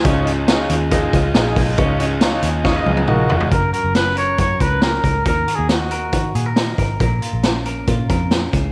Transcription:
<<
  \new Staff \with { instrumentName = "Trumpet" } { \time 4/4 \key des \mixolydian \tempo 4 = 138 r1 | r2. ges'4 | bes'8 bes'8 ces''8 des''8 des''8 ces''8 bes'4 | \tuplet 3/2 { bes'4 aes'8 } ges'2 r4 |
r1 | }
  \new Staff \with { instrumentName = "Overdriven electric guitar" } { \time 4/4 \key des \mixolydian <des' f' aes' ees''>8 <f' aes' ees''>8 <des' f' aes' ees''>4 <des' f' aes' ees''>8 <f' aes' ees''>4 <f' aes' ees''>8 | <des' f' aes' ees''>8 <f' aes' ees''>8 <des' f' aes' ees''>4 <des' f' aes' ees''>8 <f' aes' ees''>4 <f' aes' ees''>8 | r1 | r1 |
r1 | }
  \new Staff \with { instrumentName = "Clean electric guitar" } { \time 4/4 \key des \mixolydian des'8 aes'8 f'8 aes'8 ees''8 f'8 ees''8 f'8 | des'8 ges'16 aes'16 f'8 aes'8 des''16 ees''16 f'8 ees''8 f'8 | <ges, bes'>8 ges'8 des'8 bes'8 ges'8 bes'8 des'8 bes'8 | <ees bes'>8 ges'8 ees'8 bes'8 ges'8 aes'16 bes'16 ees'8 bes'8 |
<bes, bes'>8 f'8 des'8 bes'8 f'8 bes'8 des'8 des8 | }
  \new Staff \with { instrumentName = "Transistor combo organ" } { \time 4/4 \key des \mixolydian <ees' f' des''>8 r8 <ees' f' des''>8 r8 <ees' f' aes'>8 r8 <ees' f' aes'>8 r8 | <ees' f' des''>8 r8 <ees' f' des''>8 r8 <ees' f' ees''>8 r8 <ees' f' bes'>8 r8 | r1 | r1 |
r1 | }
  \new Staff \with { instrumentName = "Picked electric bass" } { \clef bass \time 4/4 \key des \mixolydian des,4. ees,4 des,8 bes,,8 ces,8 | des,4. ees,4 des,8 bes,,8 f,,8 | ges,,8 r16 ges,,4~ ges,,16 ges,8 des,4 des,8 | ees,8 r16 ees,4~ ees,16 ees8 bes,4 aes,,8 |
bes,,8 r16 bes,,4~ bes,,16 bes,8 f,4 des,8 | }
  \new DrumStaff \with { instrumentName = "Drums" } \drummode { \time 4/4 <hh bd>8 hh8 <hh sn>8 hh8 <hh bd>8 <hh bd>8 <hh sn>8 <hho bd>8 | <hh bd>8 hh8 <hh sn>8 hh8 <bd sn>8 tommh16 tommh16 toml8 tomfh16 tomfh16 | <hh bd>8 hh8 <hh sn>8 hh8 <hh bd>8 <hh bd>8 <hh sn>8 <hh bd>8 | <hh bd>8 hh8 <hh sn>8 hh8 <hh bd>8 hh8 <hh sn>8 <hh bd>8 |
<hh bd>8 hh8 <hh sn>8 hh8 <hh bd>8 <hh bd>8 <hh sn>8 <hh bd>8 | }
>>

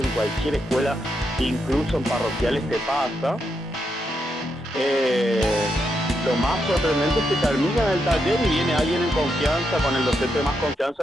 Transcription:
<<
  \new Staff \with { instrumentName = "Lead electric guitar" } { \time 4/4 \key a \phrygian \tempo 4 = 89 r1 | r1 | a''8 e''4~ e''16 d''8. d''4 r8 | f''8 c''4~ c''16 bes'8. bes'4 r8 | }
  \new Staff \with { instrumentName = "Distorted electric guitar" } { \clef bass \time 4/4 \key a \phrygian r1 | r1 | <a, e a c' e'>2 <d f a d'>2 | <f, c f a c'>2 <bes, f bes d'>2 | }
  \new Staff \with { instrumentName = "Distorted electric guitar" } { \clef bass \time 4/4 \key a \phrygian <a, e a>8 <a, e>8 <a, e>8 <a, e a>8 <a, e>8 <a, e>8 <a, e a>8 <a, e>8 | <a, e a>8 <a, e>8 <a, e>8 <a, e a>8 <e, b, e>8 <e, b,>8 <c g c'>8 <c g>8 | <a, e a>4. <a, e a>8 <d a d'>4. <d a d'>8 | <f, c f>4. <f, c f>8 <bes, f bes>4. <bes, f bes>8 | }
  \new Staff \with { instrumentName = "Distorted electric guitar" } { \clef bass \time 4/4 \key a \phrygian <a, e a>8 <a, e>8 <a, e>8 <a, e a>8 <a, e>8 <a, e>8 <a, e a>8 <a, e>8 | <a, e a>8 <a, e>8 <a, e>8 <a, e a>8 <e, b, e>8 <e, b,>8 <c g c'>8 <c g>8 | <a, e a>2 <d a d'>2 | <f, c f>2 <bes, f bes>2 | }
  \new Staff \with { instrumentName = "Picked electric bass" } { \clef bass \time 4/4 \key a \phrygian a,,8 a,,8 a,,8 a,,8 a,,8 a,,8 a,,8 dis,8 | r1 | a,,8 a,,8 a,,8 e,8 d,8 d,8 d,8 d,8 | f,,8 f,,8 f,8 a,,8 bes,,8 bes,,8 e,,4 | }
  \new DrumStaff \with { instrumentName = "Drums" } \drummode { \time 4/4 <hho bd>8 bd16 bd16 <hho sn>8. bd16 <hho bd>8 bd16 bd16 <hho sn>8 bd8 | r4 r4 r4 r4 | <cymc bd>8 bd8 <cymc bd sn>8 bd8 <cymc bd>8 bd8 <cymc bd sn>8 bd8 | <cymc bd>8 bd8 <cymc bd sn>8 bd8 <cymc bd>8 bd8 <cymc bd sn>8 bd8 | }
>>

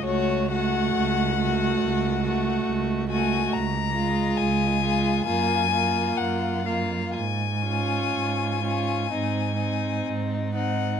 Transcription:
<<
  \new Staff \with { instrumentName = "Violin" } { \time 4/4 \key des \major \tempo 4 = 65 des''8 ges''2~ ges''8 r8 aes''8 | bes''4 aes''4 aes''4 ges''8 f''8 | aes''2. r8 ges''8 | }
  \new Staff \with { instrumentName = "Violin" } { \time 4/4 \key des \major ges'8 ges'4 ges'4 ges'4 ges'8 | r8 f'4 f'8 f'8 f'4 f'8 | r8 f'4 f'8 ees'8 ees'4 ees'8 | }
  \new Staff \with { instrumentName = "Viola" } { \time 4/4 \key des \major a8 a4 a4 a4 a8 | r8 aes4 aes8 bes8 bes4 bes8 | r8 des'4 des'8 c'8 c'4 c'8 | }
  \new Staff \with { instrumentName = "Cello" } { \clef bass \time 4/4 \key des \major des,4 des,4 des,4 des,4 | des,4 des,4 ges,4 ges,4 | aes,4 aes,4 aes,4 aes,4 | }
>>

